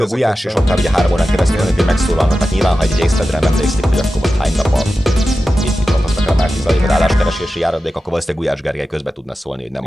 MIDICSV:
0, 0, Header, 1, 4, 480
1, 0, Start_track
1, 0, Tempo, 408163
1, 671, Time_signature, 4, 2, 24, 8
1, 11433, End_track
2, 0, Start_track
2, 0, Title_t, "Acid bass"
2, 0, Program_c, 0, 38
2, 791, Note_on_c, 0, 56, 100
2, 870, Note_off_c, 0, 56, 0
2, 911, Note_on_c, 0, 56, 106
2, 958, Note_off_c, 0, 56, 0
2, 1151, Note_on_c, 0, 54, 86
2, 1230, Note_off_c, 0, 54, 0
2, 1392, Note_on_c, 0, 56, 80
2, 1438, Note_off_c, 0, 56, 0
2, 1511, Note_on_c, 0, 56, 79
2, 1590, Note_off_c, 0, 56, 0
2, 1751, Note_on_c, 0, 57, 108
2, 1830, Note_off_c, 0, 57, 0
2, 2111, Note_on_c, 0, 54, 89
2, 2190, Note_off_c, 0, 54, 0
2, 2232, Note_on_c, 0, 57, 108
2, 2310, Note_off_c, 0, 57, 0
2, 2352, Note_on_c, 0, 60, 80
2, 2430, Note_off_c, 0, 60, 0
2, 2712, Note_on_c, 0, 56, 102
2, 2790, Note_off_c, 0, 56, 0
2, 2832, Note_on_c, 0, 56, 97
2, 2879, Note_off_c, 0, 56, 0
2, 3071, Note_on_c, 0, 54, 89
2, 3150, Note_off_c, 0, 54, 0
2, 3312, Note_on_c, 0, 56, 81
2, 3358, Note_off_c, 0, 56, 0
2, 3432, Note_on_c, 0, 56, 80
2, 3510, Note_off_c, 0, 56, 0
2, 3671, Note_on_c, 0, 57, 111
2, 3750, Note_off_c, 0, 57, 0
2, 4032, Note_on_c, 0, 54, 83
2, 4110, Note_off_c, 0, 54, 0
2, 4152, Note_on_c, 0, 57, 102
2, 4230, Note_off_c, 0, 57, 0
2, 4271, Note_on_c, 0, 60, 81
2, 4350, Note_off_c, 0, 60, 0
2, 4631, Note_on_c, 0, 56, 103
2, 4710, Note_off_c, 0, 56, 0
2, 4752, Note_on_c, 0, 56, 102
2, 4799, Note_off_c, 0, 56, 0
2, 4992, Note_on_c, 0, 54, 88
2, 5070, Note_off_c, 0, 54, 0
2, 5231, Note_on_c, 0, 56, 83
2, 5278, Note_off_c, 0, 56, 0
2, 5351, Note_on_c, 0, 56, 78
2, 5430, Note_off_c, 0, 56, 0
2, 5591, Note_on_c, 0, 57, 106
2, 5670, Note_off_c, 0, 57, 0
2, 5951, Note_on_c, 0, 54, 89
2, 6030, Note_off_c, 0, 54, 0
2, 6071, Note_on_c, 0, 57, 103
2, 6150, Note_off_c, 0, 57, 0
2, 6191, Note_on_c, 0, 60, 80
2, 6269, Note_off_c, 0, 60, 0
2, 6551, Note_on_c, 0, 56, 97
2, 6630, Note_off_c, 0, 56, 0
2, 6671, Note_on_c, 0, 56, 100
2, 6718, Note_off_c, 0, 56, 0
2, 6911, Note_on_c, 0, 54, 87
2, 6990, Note_off_c, 0, 54, 0
2, 7151, Note_on_c, 0, 56, 75
2, 7198, Note_off_c, 0, 56, 0
2, 7271, Note_on_c, 0, 56, 76
2, 7350, Note_off_c, 0, 56, 0
2, 7511, Note_on_c, 0, 57, 107
2, 7590, Note_off_c, 0, 57, 0
2, 7871, Note_on_c, 0, 56, 85
2, 7918, Note_off_c, 0, 56, 0
2, 7991, Note_on_c, 0, 54, 75
2, 8105, Note_off_c, 0, 54, 0
2, 8111, Note_on_c, 0, 56, 81
2, 8190, Note_off_c, 0, 56, 0
2, 8231, Note_on_c, 0, 56, 82
2, 8310, Note_off_c, 0, 56, 0
2, 8351, Note_on_c, 0, 56, 91
2, 8575, Note_off_c, 0, 56, 0
2, 11433, End_track
3, 0, Start_track
3, 0, Title_t, "Analog synth bass"
3, 0, Program_c, 1, 38
3, 791, Note_on_c, 1, 32, 83
3, 858, Note_off_c, 1, 32, 0
3, 911, Note_on_c, 1, 32, 104
3, 978, Note_off_c, 1, 32, 0
3, 1031, Note_on_c, 1, 32, 88
3, 1098, Note_off_c, 1, 32, 0
3, 1271, Note_on_c, 1, 32, 89
3, 1338, Note_off_c, 1, 32, 0
3, 1391, Note_on_c, 1, 32, 98
3, 1458, Note_off_c, 1, 32, 0
3, 1511, Note_on_c, 1, 32, 97
3, 1578, Note_off_c, 1, 32, 0
3, 1751, Note_on_c, 1, 32, 89
3, 1818, Note_off_c, 1, 32, 0
3, 1871, Note_on_c, 1, 44, 100
3, 1938, Note_off_c, 1, 44, 0
3, 1991, Note_on_c, 1, 32, 93
3, 2058, Note_off_c, 1, 32, 0
3, 2231, Note_on_c, 1, 30, 89
3, 2298, Note_off_c, 1, 30, 0
3, 2351, Note_on_c, 1, 30, 108
3, 2418, Note_off_c, 1, 30, 0
3, 2471, Note_on_c, 1, 30, 95
3, 2538, Note_off_c, 1, 30, 0
3, 2711, Note_on_c, 1, 32, 88
3, 2778, Note_off_c, 1, 32, 0
3, 2831, Note_on_c, 1, 32, 100
3, 2898, Note_off_c, 1, 32, 0
3, 2951, Note_on_c, 1, 32, 86
3, 3018, Note_off_c, 1, 32, 0
3, 3191, Note_on_c, 1, 32, 88
3, 3258, Note_off_c, 1, 32, 0
3, 3311, Note_on_c, 1, 32, 102
3, 3378, Note_off_c, 1, 32, 0
3, 3431, Note_on_c, 1, 32, 100
3, 3498, Note_off_c, 1, 32, 0
3, 3671, Note_on_c, 1, 37, 86
3, 3738, Note_off_c, 1, 37, 0
3, 3791, Note_on_c, 1, 37, 103
3, 3858, Note_off_c, 1, 37, 0
3, 3911, Note_on_c, 1, 37, 96
3, 3978, Note_off_c, 1, 37, 0
3, 4151, Note_on_c, 1, 32, 89
3, 4218, Note_off_c, 1, 32, 0
3, 4271, Note_on_c, 1, 32, 111
3, 4338, Note_off_c, 1, 32, 0
3, 4391, Note_on_c, 1, 32, 93
3, 4458, Note_off_c, 1, 32, 0
3, 4632, Note_on_c, 1, 32, 85
3, 4698, Note_off_c, 1, 32, 0
3, 4751, Note_on_c, 1, 32, 105
3, 4818, Note_off_c, 1, 32, 0
3, 4871, Note_on_c, 1, 32, 91
3, 4938, Note_off_c, 1, 32, 0
3, 5111, Note_on_c, 1, 32, 89
3, 5178, Note_off_c, 1, 32, 0
3, 5231, Note_on_c, 1, 32, 100
3, 5298, Note_off_c, 1, 32, 0
3, 5351, Note_on_c, 1, 32, 94
3, 5418, Note_off_c, 1, 32, 0
3, 5591, Note_on_c, 1, 32, 92
3, 5658, Note_off_c, 1, 32, 0
3, 5711, Note_on_c, 1, 44, 101
3, 5778, Note_off_c, 1, 44, 0
3, 5831, Note_on_c, 1, 32, 89
3, 5898, Note_off_c, 1, 32, 0
3, 6071, Note_on_c, 1, 30, 92
3, 6138, Note_off_c, 1, 30, 0
3, 6191, Note_on_c, 1, 30, 109
3, 6258, Note_off_c, 1, 30, 0
3, 6311, Note_on_c, 1, 30, 91
3, 6378, Note_off_c, 1, 30, 0
3, 6551, Note_on_c, 1, 32, 86
3, 6618, Note_off_c, 1, 32, 0
3, 6671, Note_on_c, 1, 32, 105
3, 6738, Note_off_c, 1, 32, 0
3, 6791, Note_on_c, 1, 32, 93
3, 6857, Note_off_c, 1, 32, 0
3, 7031, Note_on_c, 1, 32, 91
3, 7098, Note_off_c, 1, 32, 0
3, 7151, Note_on_c, 1, 32, 97
3, 7218, Note_off_c, 1, 32, 0
3, 7271, Note_on_c, 1, 32, 93
3, 7338, Note_off_c, 1, 32, 0
3, 7511, Note_on_c, 1, 37, 88
3, 7578, Note_off_c, 1, 37, 0
3, 7631, Note_on_c, 1, 37, 102
3, 7698, Note_off_c, 1, 37, 0
3, 7751, Note_on_c, 1, 37, 90
3, 7818, Note_off_c, 1, 37, 0
3, 7991, Note_on_c, 1, 32, 91
3, 8058, Note_off_c, 1, 32, 0
3, 8112, Note_on_c, 1, 32, 111
3, 8178, Note_off_c, 1, 32, 0
3, 8231, Note_on_c, 1, 32, 93
3, 8298, Note_off_c, 1, 32, 0
3, 8351, Note_on_c, 1, 32, 102
3, 8574, Note_off_c, 1, 32, 0
3, 11433, End_track
4, 0, Start_track
4, 0, Title_t, "Drums"
4, 671, Note_on_c, 9, 36, 110
4, 671, Note_on_c, 9, 42, 97
4, 789, Note_off_c, 9, 36, 0
4, 789, Note_off_c, 9, 42, 0
4, 792, Note_on_c, 9, 42, 57
4, 909, Note_off_c, 9, 42, 0
4, 911, Note_on_c, 9, 46, 111
4, 1029, Note_off_c, 9, 46, 0
4, 1031, Note_on_c, 9, 42, 54
4, 1149, Note_off_c, 9, 42, 0
4, 1151, Note_on_c, 9, 36, 120
4, 1151, Note_on_c, 9, 38, 124
4, 1151, Note_on_c, 9, 42, 98
4, 1269, Note_off_c, 9, 36, 0
4, 1269, Note_off_c, 9, 38, 0
4, 1269, Note_off_c, 9, 42, 0
4, 1271, Note_on_c, 9, 42, 55
4, 1389, Note_off_c, 9, 42, 0
4, 1391, Note_on_c, 9, 46, 108
4, 1509, Note_off_c, 9, 46, 0
4, 1511, Note_on_c, 9, 42, 55
4, 1629, Note_off_c, 9, 42, 0
4, 1631, Note_on_c, 9, 36, 121
4, 1631, Note_on_c, 9, 42, 102
4, 1749, Note_off_c, 9, 36, 0
4, 1749, Note_off_c, 9, 42, 0
4, 1751, Note_on_c, 9, 42, 52
4, 1869, Note_off_c, 9, 42, 0
4, 1871, Note_on_c, 9, 46, 104
4, 1989, Note_off_c, 9, 46, 0
4, 1991, Note_on_c, 9, 42, 56
4, 2109, Note_off_c, 9, 42, 0
4, 2111, Note_on_c, 9, 36, 121
4, 2111, Note_on_c, 9, 38, 118
4, 2111, Note_on_c, 9, 42, 96
4, 2229, Note_off_c, 9, 36, 0
4, 2229, Note_off_c, 9, 38, 0
4, 2229, Note_off_c, 9, 42, 0
4, 2231, Note_on_c, 9, 38, 40
4, 2231, Note_on_c, 9, 42, 57
4, 2349, Note_off_c, 9, 38, 0
4, 2349, Note_off_c, 9, 42, 0
4, 2351, Note_on_c, 9, 46, 107
4, 2469, Note_off_c, 9, 46, 0
4, 2471, Note_on_c, 9, 42, 59
4, 2589, Note_off_c, 9, 42, 0
4, 2591, Note_on_c, 9, 36, 121
4, 2591, Note_on_c, 9, 42, 94
4, 2709, Note_off_c, 9, 36, 0
4, 2709, Note_off_c, 9, 42, 0
4, 2711, Note_on_c, 9, 42, 55
4, 2829, Note_off_c, 9, 42, 0
4, 2831, Note_on_c, 9, 46, 118
4, 2949, Note_off_c, 9, 46, 0
4, 2951, Note_on_c, 9, 42, 52
4, 3069, Note_off_c, 9, 42, 0
4, 3071, Note_on_c, 9, 36, 118
4, 3071, Note_on_c, 9, 38, 125
4, 3071, Note_on_c, 9, 42, 92
4, 3189, Note_off_c, 9, 36, 0
4, 3189, Note_off_c, 9, 38, 0
4, 3189, Note_off_c, 9, 42, 0
4, 3191, Note_on_c, 9, 42, 52
4, 3309, Note_off_c, 9, 42, 0
4, 3311, Note_on_c, 9, 46, 113
4, 3429, Note_off_c, 9, 46, 0
4, 3431, Note_on_c, 9, 42, 54
4, 3549, Note_off_c, 9, 42, 0
4, 3551, Note_on_c, 9, 36, 126
4, 3551, Note_on_c, 9, 42, 97
4, 3669, Note_off_c, 9, 36, 0
4, 3669, Note_off_c, 9, 42, 0
4, 3671, Note_on_c, 9, 42, 54
4, 3789, Note_off_c, 9, 42, 0
4, 3791, Note_on_c, 9, 46, 110
4, 3909, Note_off_c, 9, 46, 0
4, 3911, Note_on_c, 9, 42, 56
4, 4029, Note_off_c, 9, 42, 0
4, 4031, Note_on_c, 9, 36, 127
4, 4031, Note_on_c, 9, 38, 125
4, 4031, Note_on_c, 9, 42, 89
4, 4149, Note_off_c, 9, 36, 0
4, 4149, Note_off_c, 9, 38, 0
4, 4149, Note_off_c, 9, 42, 0
4, 4151, Note_on_c, 9, 42, 55
4, 4269, Note_off_c, 9, 42, 0
4, 4271, Note_on_c, 9, 46, 116
4, 4388, Note_off_c, 9, 46, 0
4, 4391, Note_on_c, 9, 42, 59
4, 4509, Note_off_c, 9, 42, 0
4, 4511, Note_on_c, 9, 36, 126
4, 4511, Note_on_c, 9, 42, 90
4, 4629, Note_off_c, 9, 36, 0
4, 4629, Note_off_c, 9, 42, 0
4, 4631, Note_on_c, 9, 42, 52
4, 4749, Note_off_c, 9, 42, 0
4, 4751, Note_on_c, 9, 46, 117
4, 4869, Note_off_c, 9, 46, 0
4, 4871, Note_on_c, 9, 42, 54
4, 4989, Note_off_c, 9, 42, 0
4, 4991, Note_on_c, 9, 36, 124
4, 4991, Note_on_c, 9, 38, 122
4, 4991, Note_on_c, 9, 42, 90
4, 5109, Note_off_c, 9, 36, 0
4, 5109, Note_off_c, 9, 38, 0
4, 5109, Note_off_c, 9, 42, 0
4, 5111, Note_on_c, 9, 42, 52
4, 5229, Note_off_c, 9, 42, 0
4, 5231, Note_on_c, 9, 46, 114
4, 5349, Note_off_c, 9, 46, 0
4, 5351, Note_on_c, 9, 42, 51
4, 5469, Note_off_c, 9, 42, 0
4, 5471, Note_on_c, 9, 36, 127
4, 5471, Note_on_c, 9, 42, 93
4, 5589, Note_off_c, 9, 36, 0
4, 5589, Note_off_c, 9, 42, 0
4, 5591, Note_on_c, 9, 42, 52
4, 5708, Note_off_c, 9, 42, 0
4, 5711, Note_on_c, 9, 46, 112
4, 5829, Note_off_c, 9, 46, 0
4, 5831, Note_on_c, 9, 42, 55
4, 5949, Note_off_c, 9, 42, 0
4, 5951, Note_on_c, 9, 36, 127
4, 5951, Note_on_c, 9, 38, 123
4, 5951, Note_on_c, 9, 42, 91
4, 6069, Note_off_c, 9, 36, 0
4, 6069, Note_off_c, 9, 38, 0
4, 6069, Note_off_c, 9, 42, 0
4, 6071, Note_on_c, 9, 38, 38
4, 6071, Note_on_c, 9, 42, 52
4, 6189, Note_off_c, 9, 38, 0
4, 6189, Note_off_c, 9, 42, 0
4, 6191, Note_on_c, 9, 46, 112
4, 6308, Note_off_c, 9, 46, 0
4, 6311, Note_on_c, 9, 42, 53
4, 6428, Note_off_c, 9, 42, 0
4, 6431, Note_on_c, 9, 36, 120
4, 6431, Note_on_c, 9, 42, 92
4, 6549, Note_off_c, 9, 36, 0
4, 6549, Note_off_c, 9, 42, 0
4, 6551, Note_on_c, 9, 42, 50
4, 6668, Note_off_c, 9, 42, 0
4, 6671, Note_on_c, 9, 46, 111
4, 6788, Note_off_c, 9, 46, 0
4, 6791, Note_on_c, 9, 42, 53
4, 6908, Note_off_c, 9, 42, 0
4, 6910, Note_on_c, 9, 38, 118
4, 6910, Note_on_c, 9, 42, 86
4, 6911, Note_on_c, 9, 36, 126
4, 7028, Note_off_c, 9, 38, 0
4, 7028, Note_off_c, 9, 42, 0
4, 7029, Note_off_c, 9, 36, 0
4, 7031, Note_on_c, 9, 42, 52
4, 7148, Note_off_c, 9, 42, 0
4, 7151, Note_on_c, 9, 46, 110
4, 7268, Note_off_c, 9, 46, 0
4, 7271, Note_on_c, 9, 42, 49
4, 7388, Note_off_c, 9, 42, 0
4, 7391, Note_on_c, 9, 36, 126
4, 7391, Note_on_c, 9, 42, 92
4, 7508, Note_off_c, 9, 42, 0
4, 7509, Note_off_c, 9, 36, 0
4, 7511, Note_on_c, 9, 42, 51
4, 7628, Note_off_c, 9, 42, 0
4, 7631, Note_on_c, 9, 46, 112
4, 7749, Note_off_c, 9, 46, 0
4, 7751, Note_on_c, 9, 42, 53
4, 7869, Note_off_c, 9, 42, 0
4, 7871, Note_on_c, 9, 36, 127
4, 7871, Note_on_c, 9, 38, 120
4, 7871, Note_on_c, 9, 42, 88
4, 7989, Note_off_c, 9, 36, 0
4, 7989, Note_off_c, 9, 38, 0
4, 7989, Note_off_c, 9, 42, 0
4, 7991, Note_on_c, 9, 42, 49
4, 8109, Note_off_c, 9, 42, 0
4, 8111, Note_on_c, 9, 46, 115
4, 8229, Note_off_c, 9, 46, 0
4, 8231, Note_on_c, 9, 42, 52
4, 8349, Note_off_c, 9, 42, 0
4, 8351, Note_on_c, 9, 36, 114
4, 8351, Note_on_c, 9, 49, 90
4, 8469, Note_off_c, 9, 36, 0
4, 8469, Note_off_c, 9, 49, 0
4, 11433, End_track
0, 0, End_of_file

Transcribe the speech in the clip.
a Gulyás is ott áll ugye három órán keresztül, hogy megszólalna. Tehát nyilván, ha egy részledre nem emlékszik, hogy akkor most hány nap a mit, mit rontottak el a Márkizajék, az álláskeresési járadék, akkor valószínűleg Gulyás Gergely közbe tudna szólni, hogy nem